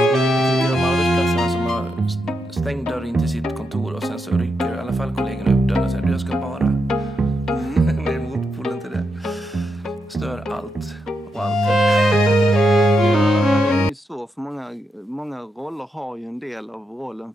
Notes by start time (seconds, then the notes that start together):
Already playing: C#5
0.00 G#4
0.13 C3 G4 E5 G5
0.59 E4 E5
0.75 F2 F4 F5 G#5
1.38 A#5
1.68 C6
1.98 G#2
2.28 C4 D#4 D#5
2.57 D#2
2.86 C4 D#4 D#5
3.15 D#2
3.44 C#4 G4 D#5
3.73 G#2
4.02 C4 G#4 D#5
4.32 F2
4.60 C4 G#4 F5
4.89 C2
5.17 C4 G#4 F5
5.47 C2
5.75 C4 A#4 E5
6.04 F2
6.32 C4 G#4 F5
6.61 C#2
6.90 A#3 G#4 F5
7.19 C#2
7.48 A#3 G#4 F5
7.77 D#2
8.06 A#3 G4 D#5
8.35 A#2
8.65 A#3 G4 D#5
8.94 F2
9.24 G#3 G#4 C#5
9.54 F2
9.84 G#3 G#4 C#5
10.15 D#2
10.45 G#3 G#4 C5
10.76 D#2
11.06 A#3 G4 A#4
11.37 G#2 F5
11.67 C5
11.96 D#5
12.12 G#4
12.26 A#4
12.55 G#4 C#5 F5
13.00 F4
13.13 D#4 C5 C#5
13.43 C#4
13.71 G2 A#4 D#5